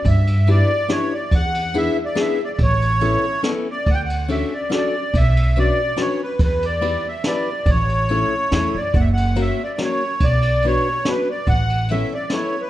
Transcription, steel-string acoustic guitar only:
X:1
M:3/4
L:1/8
Q:"Swing" 1/4=142
K:Amix
V:1 name="Steel-string acoustic guitar"
z2 [B,DEG] z [B,DEG] z | z2 [B,DE^G] z [B,DEG] z | z2 [B,CEA] z [B,CEA] z | z2 [CDFA] z [CDFA] z |
z2 [CDFB] z [CDFB] z | z2 [B,EGB] z [B,EGB] z | z2 [A,CEA] z [A,CEA] z | z2 [^A,CF^A] z [A,CFA] z |
z2 [B,DFB] z [B,DFB] z | z2 [B,CEA] z [B,CEA] z |]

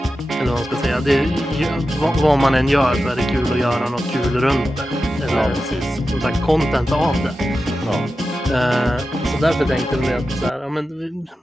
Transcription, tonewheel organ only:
X:1
M:4/4
L:1/16
Q:"Swing 16ths" 1/4=114
K:Bbdor
V:1 name="Tonewheel organ"
[DAe] z3 [DAc]2 z3 [DAc]2 z3 [DAc]2- | [DAc] z3 [DAc]2 z3 [DAc]2 z3 [DAc]2- | [DAc] z3 [DAc]2 z3 [DAc]2 z3 [DAc]2- | [DAc] z3 [DAc]2 z3 [DAB]2 z3 [DAc]2- |
[DAc] z3 [DAc]2 z3 [DAc]2 z3 [DAc]2 |]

